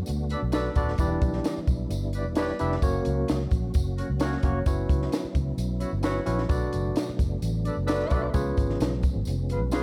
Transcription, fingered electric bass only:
0.09 0.34 D2 loud
0.42 0.68 B1 medium
0.76 0.93 D#1 loud
0.99 1.16 E1 loud
1.22 1.39 B1 loud
1.58 muted fingered electric bass stroke soft
1.68 1.85 B1 medium
1.90 2.25 G1 medium
2.25 2.51 E1 medium
2.61 2.78 F1 medium
2.82 3.00 F#1 loud
3.06 3.23 C#2 loud
3.30 3.46 C#2 loud
3.52 3.69 A#1 medium
3.76 4.01 F#1 medium
4.10 4.35 C#2 medium
4.43 4.61 F1 medium
4.66 4.84 F#1 loud
4.89 5.07 C#2 medium
5.25 muted fingered electric bass stroke soft
5.35 5.52 C#2 medium
5.57 5.84 B1 medium
5.93 6.18 G1 medium
6.27 6.44 A#1 medium
6.74 6.91 F#1 medium
7.09 muted fingered electric bass stroke medium
7.19 7.36 F#1 medium
7.42 7.68 A1 loud
7.77 8.03 F#1 medium
8.11 8.28 B1 medium
8.34 8.51 C#2 loud
8.58 8.75 G#1 medium
8.81 9.06 B1 loud
9.16 9.24 G#1 medium
9.27 9.61 F1 loud
9.61 9.82 B1 medium

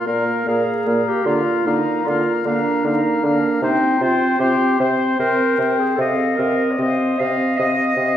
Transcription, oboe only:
0.07 0.47 F5 soft
0.48 0.86 F5 soft
0.88 1.26 F5 soft
1.27 1.65 F5 soft
1.67 2.05 F5 soft
2.08 2.46 F5 soft
2.47 2.85 F5 medium
2.87 3.24 F5 soft
3.25 3.63 F5 soft
3.64 4.01 C5 soft
4.03 4.40 C5 soft
4.41 4.79 C5 medium
4.80 5.18 C5 soft
5.19 5.57 C5 medium
5.60 5.98 C5 soft
6.01 6.38 D#5 medium
6.40 6.79 D#5 soft
6.82 7.19 D#5 medium
7.22 7.59 D#5 medium
7.60 7.97 D#5 medium
7.99 8.16 D#5 soft

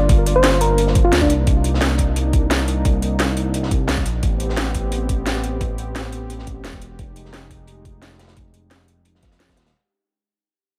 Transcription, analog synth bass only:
0.09 1.12 G1 loud
1.13 1.31 D2 medium
1.30 1.45 C2 medium
1.47 2.84 C2 loud
2.85 3.88 C2 loud
3.89 4.04 C2 medium
4.06 4.21 A#1 medium
4.23 5.60 A1 medium
5.61 6.64 A1 medium
6.65 6.80 E1 medium
6.82 6.97 E1 medium
6.99 8.36 F1 medium
8.37 9.40 F1 medium
9.40 9.56 F1 medium
9.58 9.73 D#1 medium

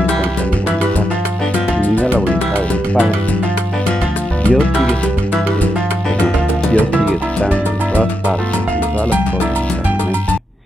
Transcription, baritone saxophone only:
0.09 0.41 G3 loud
0.66 0.74 E3 medium
0.81 1.14 E3 medium
1.41 1.48 D3 medium
1.54 2.07 F3 medium
2.41 2.74 G3 medium
2.99 3.07 E3 medium
3.14 3.47 E3 medium
3.72 3.80 D3 medium
3.87 4.40 F3 medium
4.75 5.07 G3 medium
5.32 5.40 E3 medium
5.48 5.80 E3 medium
6.04 6.12 D3 medium
6.18 6.72 F3 medium

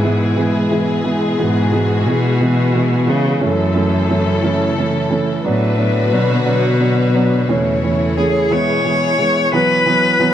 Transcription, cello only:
0.00 1.01 G#2 medium
1.40 2.08 G#2 medium
2.07 3.11 B2 medium
3.09 3.45 C#3 medium
3.44 5.12 F#2 medium
5.45 6.15 A2 medium
6.13 6.45 B2 medium
6.45 8.11 B2 loud
8.17 8.54 G#4 medium
8.52 9.52 C#5 medium
9.54 10.33 B4 loud

